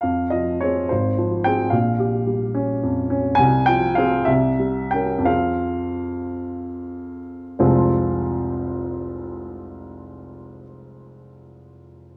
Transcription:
0, 0, Header, 1, 2, 480
1, 0, Start_track
1, 0, Key_signature, -4, "minor"
1, 0, Tempo, 555556
1, 45, Time_signature, 6, 3, 24, 8
1, 2923, Tempo, 607903
1, 3883, Tempo, 685714
1, 4363, Tempo, 751880
1, 5323, Tempo, 787402
1, 6763, Tempo, 768246
1, 8647, End_track
2, 0, Start_track
2, 0, Title_t, "Upright piano"
2, 0, Program_c, 0, 0
2, 7, Note_on_c, 0, 77, 57
2, 27, Note_on_c, 0, 41, 44
2, 203, Control_c, 0, 64, 127
2, 262, Note_on_c, 0, 75, 57
2, 274, Note_off_c, 0, 77, 0
2, 281, Note_on_c, 0, 53, 31
2, 522, Note_off_c, 0, 75, 0
2, 523, Note_on_c, 0, 73, 59
2, 545, Note_on_c, 0, 60, 35
2, 545, Note_on_c, 0, 68, 32
2, 677, Note_off_c, 0, 53, 0
2, 748, Note_off_c, 0, 41, 0
2, 759, Note_off_c, 0, 68, 0
2, 760, Note_off_c, 0, 60, 0
2, 771, Note_on_c, 0, 72, 53
2, 772, Note_off_c, 0, 73, 0
2, 790, Note_on_c, 0, 32, 49
2, 794, Control_c, 0, 64, 0
2, 928, Control_c, 0, 64, 127
2, 1023, Note_on_c, 0, 53, 39
2, 1248, Note_on_c, 0, 79, 77
2, 1251, Note_off_c, 0, 72, 0
2, 1263, Note_on_c, 0, 60, 34
2, 1271, Note_on_c, 0, 68, 41
2, 1397, Note_off_c, 0, 53, 0
2, 1470, Note_off_c, 0, 60, 0
2, 1470, Note_on_c, 0, 77, 59
2, 1473, Note_off_c, 0, 32, 0
2, 1474, Note_off_c, 0, 68, 0
2, 1485, Note_off_c, 0, 79, 0
2, 1487, Note_on_c, 0, 34, 51
2, 1503, Control_c, 0, 64, 0
2, 1654, Control_c, 0, 64, 127
2, 1724, Note_on_c, 0, 67, 44
2, 1963, Note_on_c, 0, 55, 40
2, 2105, Note_off_c, 0, 67, 0
2, 2199, Note_on_c, 0, 61, 55
2, 2346, Note_off_c, 0, 55, 0
2, 2447, Note_on_c, 0, 41, 43
2, 2584, Note_off_c, 0, 61, 0
2, 2671, Note_off_c, 0, 77, 0
2, 2679, Note_on_c, 0, 61, 55
2, 2828, Note_off_c, 0, 41, 0
2, 2887, Note_off_c, 0, 34, 0
2, 2895, Note_on_c, 0, 80, 91
2, 2921, Note_on_c, 0, 36, 64
2, 2922, Note_off_c, 0, 61, 0
2, 2935, Control_c, 0, 64, 0
2, 3067, Control_c, 0, 64, 127
2, 3139, Note_off_c, 0, 80, 0
2, 3141, Note_on_c, 0, 79, 86
2, 3160, Note_on_c, 0, 53, 44
2, 3372, Note_on_c, 0, 77, 74
2, 3382, Note_off_c, 0, 79, 0
2, 3393, Note_on_c, 0, 68, 46
2, 3394, Note_on_c, 0, 60, 47
2, 3537, Note_off_c, 0, 53, 0
2, 3608, Note_off_c, 0, 36, 0
2, 3608, Note_on_c, 0, 76, 77
2, 3609, Note_off_c, 0, 68, 0
2, 3610, Note_off_c, 0, 60, 0
2, 3623, Note_off_c, 0, 77, 0
2, 3623, Note_on_c, 0, 36, 57
2, 3644, Control_c, 0, 64, 0
2, 3793, Control_c, 0, 64, 127
2, 3880, Note_on_c, 0, 55, 45
2, 4099, Note_on_c, 0, 79, 64
2, 4107, Note_off_c, 0, 76, 0
2, 4117, Note_on_c, 0, 61, 35
2, 4122, Note_on_c, 0, 70, 43
2, 4261, Note_off_c, 0, 55, 0
2, 4292, Note_on_c, 0, 41, 50
2, 4336, Note_on_c, 0, 60, 35
2, 4337, Note_on_c, 0, 53, 35
2, 4339, Note_off_c, 0, 36, 0
2, 4339, Note_off_c, 0, 61, 0
2, 4341, Note_off_c, 0, 70, 0
2, 4342, Note_on_c, 0, 77, 70
2, 4351, Note_on_c, 0, 68, 33
2, 4354, Note_off_c, 0, 79, 0
2, 4376, Control_c, 0, 64, 0
2, 4505, Control_c, 0, 64, 127
2, 5558, Note_off_c, 0, 77, 0
2, 5756, Note_off_c, 0, 41, 0
2, 5775, Note_off_c, 0, 53, 0
2, 5775, Note_off_c, 0, 60, 0
2, 5781, Note_off_c, 0, 68, 0
2, 5812, Note_on_c, 0, 29, 63
2, 5814, Note_on_c, 0, 56, 49
2, 5816, Note_on_c, 0, 60, 52
2, 5817, Note_on_c, 0, 36, 49
2, 5818, Note_on_c, 0, 53, 56
2, 5819, Note_on_c, 0, 65, 51
2, 5829, Control_c, 0, 64, 0
2, 5981, Control_c, 0, 64, 127
2, 7675, Note_off_c, 0, 29, 0
2, 7678, Note_off_c, 0, 56, 0
2, 7680, Note_off_c, 0, 60, 0
2, 7681, Note_off_c, 0, 36, 0
2, 7682, Note_off_c, 0, 53, 0
2, 7683, Note_off_c, 0, 65, 0
2, 8647, End_track
0, 0, End_of_file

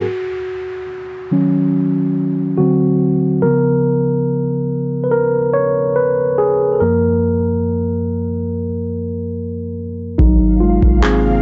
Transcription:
0, 0, Header, 1, 6, 480
1, 0, Start_track
1, 0, Tempo, 845070
1, 29, Time_signature, 4, 2, 24, 8
1, 6481, End_track
2, 0, Start_track
2, 0, Title_t, "Tine electric piano"
2, 0, Program_c, 0, 4
2, 0, Control_c, 0, 64, 127
2, 0, Note_on_c, 0, 66, 79
2, 35, Control_c, 0, 64, 0
2, 123, Control_c, 0, 64, 127
2, 483, Note_off_c, 0, 66, 0
2, 746, Note_on_c, 0, 51, 53
2, 750, Note_on_c, 0, 54, 48
2, 754, Note_on_c, 0, 61, 59
2, 1445, Note_off_c, 0, 51, 0
2, 1447, Note_off_c, 0, 54, 0
2, 1449, Note_off_c, 0, 61, 0
2, 1463, Note_on_c, 0, 66, 81
2, 1467, Note_on_c, 0, 50, 56
2, 1470, Note_on_c, 0, 54, 49
2, 1474, Note_on_c, 0, 60, 61
2, 1478, Control_c, 0, 64, 0
2, 1581, Control_c, 0, 64, 127
2, 1926, Note_off_c, 0, 50, 0
2, 1927, Note_off_c, 0, 54, 0
2, 1929, Note_off_c, 0, 60, 0
2, 1944, Note_on_c, 0, 70, 89
2, 1948, Note_on_c, 0, 49, 52
2, 1950, Note_on_c, 0, 53, 48
2, 1954, Note_on_c, 0, 59, 54
2, 1956, Control_c, 0, 64, 0
2, 1961, Note_off_c, 0, 66, 0
2, 2052, Control_c, 0, 64, 127
2, 2268, Note_off_c, 0, 49, 0
2, 2269, Note_off_c, 0, 53, 0
2, 2271, Note_off_c, 0, 59, 0
2, 2844, Note_off_c, 0, 70, 0
2, 2861, Note_on_c, 0, 71, 65
2, 2905, Note_off_c, 0, 71, 0
2, 2905, Note_on_c, 0, 70, 91
2, 3014, Note_off_c, 0, 70, 0
2, 3144, Note_on_c, 0, 73, 95
2, 3385, Note_on_c, 0, 71, 95
2, 3394, Note_off_c, 0, 73, 0
2, 3625, Note_on_c, 0, 68, 91
2, 3634, Note_off_c, 0, 71, 0
2, 3821, Note_on_c, 0, 69, 59
2, 3833, Note_off_c, 0, 68, 0
2, 3865, Note_off_c, 0, 69, 0
2, 3865, Note_on_c, 0, 70, 81
2, 3868, Note_on_c, 0, 42, 50
2, 3870, Note_on_c, 0, 53, 47
2, 3875, Note_on_c, 0, 58, 57
2, 3878, Control_c, 0, 64, 0
2, 3965, Control_c, 0, 64, 127
2, 4188, Note_off_c, 0, 42, 0
2, 4189, Note_off_c, 0, 53, 0
2, 4191, Note_off_c, 0, 58, 0
2, 5524, Note_off_c, 0, 70, 0
2, 5784, Note_on_c, 0, 63, 75
2, 5793, Note_on_c, 0, 54, 57
2, 5797, Control_c, 0, 64, 0
2, 5908, Control_c, 0, 64, 127
2, 6009, Note_off_c, 0, 63, 0
2, 6015, Note_off_c, 0, 54, 0
2, 6023, Note_on_c, 0, 65, 74
2, 6034, Note_on_c, 0, 56, 61
2, 6255, Note_off_c, 0, 56, 0
2, 6263, Note_on_c, 0, 68, 85
2, 6273, Note_off_c, 0, 65, 0
2, 6274, Note_on_c, 0, 60, 65
2, 6481, Note_off_c, 0, 60, 0
2, 6481, Note_off_c, 0, 68, 0
2, 6481, End_track
3, 0, Start_track
3, 0, Title_t, "Ambient pad"
3, 0, Program_c, 1, 92
3, 5788, Note_on_c, 1, 48, 82
3, 5789, Note_on_c, 1, 54, 72
3, 5789, Note_on_c, 1, 58, 77
3, 5789, Note_on_c, 1, 77, 87
3, 6481, Note_off_c, 1, 48, 0
3, 6481, Note_off_c, 1, 54, 0
3, 6481, Note_off_c, 1, 58, 0
3, 6481, Note_off_c, 1, 77, 0
3, 6481, End_track
4, 0, Start_track
4, 0, Title_t, "808-style bass"
4, 0, Program_c, 2, 38
4, 5789, Note_on_c, 2, 32, 99
4, 6135, Note_off_c, 2, 32, 0
4, 6149, Note_on_c, 2, 32, 94
4, 6481, Note_off_c, 2, 32, 0
4, 6481, End_track
5, 0, Start_track
5, 0, Title_t, "Downlifter"
5, 0, Program_c, 3, 103
5, 0, Note_on_c, 3, 60, 74
5, 1949, Note_off_c, 3, 60, 0
5, 6481, End_track
6, 0, Start_track
6, 0, Title_t, "Drums"
6, 5789, Note_on_c, 9, 36, 97
6, 5846, Note_off_c, 9, 36, 0
6, 6149, Note_on_c, 9, 36, 92
6, 6206, Note_off_c, 9, 36, 0
6, 6268, Note_on_c, 9, 39, 104
6, 6325, Note_off_c, 9, 39, 0
6, 6481, End_track
0, 0, End_of_file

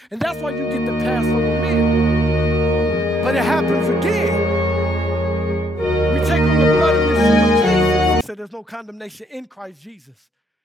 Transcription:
0, 0, Header, 1, 7, 480
1, 0, Start_track
1, 0, Key_signature, -6, "minor"
1, 0, Tempo, 936037
1, 127, Time_signature, 3, 2, 24, 8
1, 606, Tempo, 903614
1, 2046, Tempo, 934579
1, 4262, End_track
2, 0, Start_track
2, 0, Title_t, "Violin section"
2, 0, Program_c, 0, 48
2, 3249, Note_on_c, 0, 75, 50
2, 3710, Note_off_c, 0, 75, 0
2, 3731, Note_on_c, 0, 80, 54
2, 3971, Note_off_c, 0, 80, 0
2, 3976, Note_on_c, 0, 78, 54
2, 4262, Note_off_c, 0, 78, 0
2, 4262, End_track
3, 0, Start_track
3, 0, Title_t, "Violin section"
3, 0, Program_c, 1, 48
3, 131, Note_on_c, 1, 70, 29
3, 132, Note_on_c, 1, 75, 30
3, 2028, Note_off_c, 1, 75, 0
3, 2057, Note_on_c, 1, 73, 43
3, 2894, Note_off_c, 1, 70, 0
3, 2917, Note_off_c, 1, 73, 0
3, 3027, Note_on_c, 1, 70, 34
3, 3027, Note_on_c, 1, 75, 34
3, 3247, Note_off_c, 1, 70, 0
3, 3247, Note_off_c, 1, 75, 0
3, 3263, Note_on_c, 1, 70, 30
3, 3264, Note_on_c, 1, 75, 30
3, 3494, Note_off_c, 1, 75, 0
3, 3497, Note_off_c, 1, 70, 0
3, 3500, Note_on_c, 1, 75, 31
3, 3503, Note_on_c, 1, 70, 34
3, 3736, Note_off_c, 1, 75, 0
3, 3738, Note_off_c, 1, 70, 0
3, 3743, Note_on_c, 1, 75, 35
3, 3745, Note_on_c, 1, 70, 38
3, 3968, Note_off_c, 1, 75, 0
3, 3970, Note_off_c, 1, 70, 0
3, 3974, Note_on_c, 1, 75, 33
3, 3976, Note_on_c, 1, 70, 36
3, 4193, Note_off_c, 1, 75, 0
3, 4194, Note_off_c, 1, 70, 0
3, 4222, Note_on_c, 1, 70, 36
3, 4222, Note_on_c, 1, 75, 35
3, 4262, Note_off_c, 1, 70, 0
3, 4262, Note_off_c, 1, 75, 0
3, 4262, End_track
4, 0, Start_track
4, 0, Title_t, "Clarinet"
4, 0, Program_c, 2, 71
4, 3009, Note_on_c, 2, 70, 48
4, 3966, Note_on_c, 2, 66, 41
4, 3974, Note_off_c, 2, 70, 0
4, 4262, Note_off_c, 2, 66, 0
4, 4262, End_track
5, 0, Start_track
5, 0, Title_t, "Viola section"
5, 0, Program_c, 3, 48
5, 130, Note_on_c, 3, 58, 28
5, 133, Note_on_c, 3, 66, 28
5, 1547, Note_off_c, 3, 58, 0
5, 1549, Note_off_c, 3, 66, 0
5, 1568, Note_on_c, 3, 56, 41
5, 1572, Note_on_c, 3, 68, 42
5, 2892, Note_off_c, 3, 56, 0
5, 2894, Note_off_c, 3, 68, 0
5, 3018, Note_on_c, 3, 54, 31
5, 3018, Note_on_c, 3, 66, 31
5, 3242, Note_off_c, 3, 54, 0
5, 3242, Note_off_c, 3, 66, 0
5, 3259, Note_on_c, 3, 63, 32
5, 3261, Note_on_c, 3, 58, 32
5, 3498, Note_off_c, 3, 63, 0
5, 3498, Note_on_c, 3, 54, 32
5, 3499, Note_off_c, 3, 58, 0
5, 3500, Note_on_c, 3, 66, 33
5, 3736, Note_off_c, 3, 54, 0
5, 3736, Note_off_c, 3, 66, 0
5, 3736, Note_on_c, 3, 63, 34
5, 3737, Note_on_c, 3, 58, 36
5, 3972, Note_on_c, 3, 54, 35
5, 3973, Note_off_c, 3, 63, 0
5, 3974, Note_off_c, 3, 58, 0
5, 3974, Note_on_c, 3, 66, 31
5, 4192, Note_off_c, 3, 54, 0
5, 4193, Note_off_c, 3, 66, 0
5, 4204, Note_on_c, 3, 63, 35
5, 4205, Note_on_c, 3, 58, 36
5, 4262, Note_off_c, 3, 58, 0
5, 4262, Note_off_c, 3, 63, 0
5, 4262, End_track
6, 0, Start_track
6, 0, Title_t, "Cello section"
6, 0, Program_c, 4, 48
6, 129, Note_on_c, 4, 39, 34
6, 1546, Note_off_c, 4, 39, 0
6, 1566, Note_on_c, 4, 41, 44
6, 2912, Note_off_c, 4, 41, 0
6, 3255, Note_on_c, 4, 51, 41
6, 3713, Note_off_c, 4, 51, 0
6, 3731, Note_on_c, 4, 56, 44
6, 3967, Note_on_c, 4, 54, 42
6, 3971, Note_off_c, 4, 56, 0
6, 4262, Note_off_c, 4, 54, 0
6, 4262, End_track
7, 0, Start_track
7, 0, Title_t, "Double bass section"
7, 0, Program_c, 5, 48
7, 3019, Note_on_c, 5, 39, 36
7, 3442, Note_off_c, 5, 39, 0
7, 3495, Note_on_c, 5, 39, 35
7, 3915, Note_off_c, 5, 39, 0
7, 3971, Note_on_c, 5, 39, 42
7, 4262, Note_off_c, 5, 39, 0
7, 4262, End_track
0, 0, End_of_file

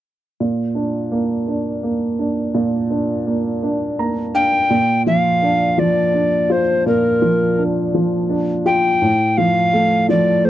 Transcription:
0, 0, Header, 1, 3, 480
1, 0, Start_track
1, 0, Key_signature, -2, "major"
1, 0, Tempo, 717703
1, 267, Time_signature, 6, 3, 24, 8
1, 7016, End_track
2, 0, Start_track
2, 0, Title_t, "Recorder"
2, 0, Program_c, 0, 74
2, 2909, Note_on_c, 0, 79, 85
2, 3361, Note_off_c, 0, 79, 0
2, 3391, Note_on_c, 0, 77, 91
2, 3874, Note_on_c, 0, 74, 73
2, 3884, Note_off_c, 0, 77, 0
2, 4359, Note_on_c, 0, 72, 64
2, 4369, Note_off_c, 0, 74, 0
2, 4593, Note_off_c, 0, 72, 0
2, 4598, Note_on_c, 0, 70, 65
2, 5106, Note_off_c, 0, 70, 0
2, 5792, Note_on_c, 0, 79, 90
2, 6271, Note_on_c, 0, 77, 89
2, 6281, Note_off_c, 0, 79, 0
2, 6750, Note_off_c, 0, 77, 0
2, 6753, Note_on_c, 0, 74, 72
2, 6990, Note_on_c, 0, 72, 76
2, 7000, Note_off_c, 0, 74, 0
2, 7016, Note_off_c, 0, 72, 0
2, 7016, End_track
3, 0, Start_track
3, 0, Title_t, "Upright piano"
3, 0, Program_c, 1, 0
3, 270, Note_on_c, 1, 46, 42
3, 405, Control_c, 1, 64, 127
3, 502, Note_on_c, 1, 62, 40
3, 747, Note_on_c, 1, 58, 40
3, 977, Note_off_c, 1, 62, 0
3, 987, Note_on_c, 1, 62, 39
3, 1215, Note_off_c, 1, 58, 0
3, 1225, Note_on_c, 1, 58, 38
3, 1455, Note_off_c, 1, 62, 0
3, 1465, Note_on_c, 1, 62, 43
3, 1681, Note_off_c, 1, 46, 0
3, 1702, Note_on_c, 1, 46, 50
3, 1933, Note_off_c, 1, 62, 0
3, 1943, Note_on_c, 1, 62, 43
3, 2159, Note_off_c, 1, 58, 0
3, 2184, Note_on_c, 1, 58, 40
3, 2417, Note_off_c, 1, 62, 0
3, 2427, Note_on_c, 1, 62, 43
3, 2657, Note_off_c, 1, 58, 0
3, 2667, Note_on_c, 1, 58, 41
3, 2671, Note_on_c, 1, 82, 55
3, 2892, Note_off_c, 1, 82, 0
3, 2895, Note_off_c, 1, 62, 0
3, 2905, Note_on_c, 1, 62, 44
3, 2906, Note_on_c, 1, 77, 52
3, 3118, Note_off_c, 1, 46, 0
3, 3129, Note_off_c, 1, 77, 0
3, 3133, Note_off_c, 1, 58, 0
3, 3138, Note_off_c, 1, 62, 0
3, 3146, Note_on_c, 1, 46, 54
3, 3156, Control_c, 1, 64, 0
3, 3265, Control_c, 1, 64, 127
3, 3387, Note_on_c, 1, 53, 43
3, 3628, Note_on_c, 1, 62, 43
3, 3855, Note_off_c, 1, 53, 0
3, 3865, Note_on_c, 1, 53, 43
3, 4096, Note_off_c, 1, 62, 0
3, 4106, Note_on_c, 1, 62, 47
3, 4345, Note_on_c, 1, 65, 46
3, 4560, Note_off_c, 1, 46, 0
3, 4591, Note_on_c, 1, 46, 54
3, 4799, Note_off_c, 1, 53, 0
3, 4827, Note_on_c, 1, 53, 43
3, 5040, Note_off_c, 1, 62, 0
3, 5070, Note_on_c, 1, 62, 44
3, 5280, Note_off_c, 1, 65, 0
3, 5302, Note_off_c, 1, 53, 0
3, 5312, Note_on_c, 1, 53, 45
3, 5538, Note_off_c, 1, 62, 0
3, 5548, Note_on_c, 1, 62, 47
3, 5789, Note_on_c, 1, 65, 47
3, 6003, Note_off_c, 1, 46, 0
3, 6009, Note_off_c, 1, 53, 0
3, 6014, Note_off_c, 1, 62, 0
3, 6021, Note_off_c, 1, 65, 0
3, 6030, Note_on_c, 1, 45, 54
3, 6036, Control_c, 1, 64, 0
3, 6169, Control_c, 1, 64, 127
3, 6272, Note_on_c, 1, 53, 43
3, 6509, Note_on_c, 1, 57, 45
3, 6737, Note_off_c, 1, 53, 0
3, 6747, Note_on_c, 1, 53, 47
3, 6973, Note_off_c, 1, 57, 0
3, 6983, Note_on_c, 1, 57, 45
3, 7016, Note_off_c, 1, 45, 0
3, 7016, Note_off_c, 1, 53, 0
3, 7016, Note_off_c, 1, 57, 0
3, 7016, End_track
0, 0, End_of_file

